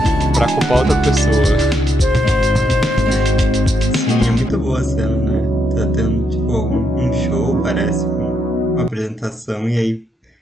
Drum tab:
CC |----------------|----------------|x---------------|----------------|
HH |xx-xxx-xx--xxx-x|xx-xxx-xxx-xxx-x|----------------|----------------|
SH |xxxxxxxxxxxxxxxx|xxxxxxxxxxxxxxxx|----------------|----------------|
SD |----o-------o---|----o-------o---|----------------|----------------|
CG |---------------O|--O-----------O-|----------------|----------------|
BD |o-----o---o---o-|o--o----o-o-----|----------------|----------------|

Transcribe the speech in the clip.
pra culpar outra pessoa. Sim, é muito boa a cena, né? Tá tendo, tipo, algum, um show, parece, um, uma apresentação, e aí